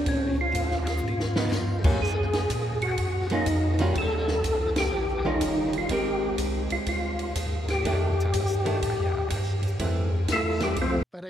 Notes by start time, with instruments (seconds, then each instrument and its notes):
0.06 tonewheel organ C#2 C#4, kick, ride
0.41 tonewheel organ F4
0.55 tonewheel organ D#2, kick, hi-hat pedal, ride
0.71 snare
0.87 tonewheel organ F4, snare, ride
1.03 tonewheel organ G#2
1.20 snare
1.36 hollow-body jazz guitar F3 B3 D#4, snare
1.51 tonewheel organ G2, snare, hi-hat pedal
1.84 hollow-body jazz guitar F#3 A#3 C#4 F4, tonewheel organ G4, kick, crash
2.01 tonewheel organ F#2 G#4, kick
2.33 snare, ride
2.50 tonewheel organ A#2, kick, hi-hat pedal, ride
2.82 tonewheel organ F#4, ride
2.98 tonewheel organ F#2, kick, ride
3.30 hollow-body jazz guitar F#3 A#3 C#4 F4, ride
3.34 tonewheel organ D#4
3.46 tonewheel organ F2, kick, hi-hat pedal, ride
3.79 hollow-body jazz guitar D#3 G3 C#4 F4, tonewheel organ F#4, ride
3.95 tonewheel organ D#2 A4, kick, ride
4.28 snare
4.44 tonewheel organ C#2, kick, hi-hat pedal, ride
4.76 tonewheel organ G4, snare, ride
4.93 tonewheel organ A#1
5.25 hollow-body jazz guitar D#3 G3 C#4 F4, tonewheel organ D#4
5.41 tonewheel organ F1, kick, hi-hat pedal, ride
5.73 ride
5.78 tonewheel organ F4
5.89 tonewheel organ G#1, hollow-body jazz guitar G#3 C4 G4 A#4, kick, ride
5.93 tonewheel organ G4
6.38 tonewheel organ C2, kick, hi-hat pedal, ride
6.70 tonewheel organ C2 F4, ride
6.86 tonewheel organ D2 F4, kick, ride
7.19 ride
7.35 tonewheel organ D#2, kick, hi-hat pedal, ride
7.68 tonewheel organ G4, snare, ride
7.85 tonewheel organ F2, hollow-body jazz guitar D#3 A3 D4, kick, ride
8.33 tonewheel organ G2, kick, hi-hat pedal, ride
8.66 hollow-body jazz guitar D#3 A3 D4, ride
8.82 tonewheel organ A2, kick, ride
8.99 tonewheel organ F2
9.15 tonewheel organ D#2
9.30 tonewheel organ G2, kick, hi-hat pedal, ride
9.63 ride
9.79 tonewheel organ F2, hollow-body jazz guitar E3 A3 C4, kick, ride
10.28 tonewheel organ E2, kick, snare, hi-hat pedal, ride
10.32 tonewheel organ A3 E4 F4 A4
10.60 hollow-body jazz guitar E3 A3 C4, tonewheel organ G3 G4, snare, ride
10.76 tonewheel organ C2, kick, ride
10.81 tonewheel organ F3 A3 C4 F4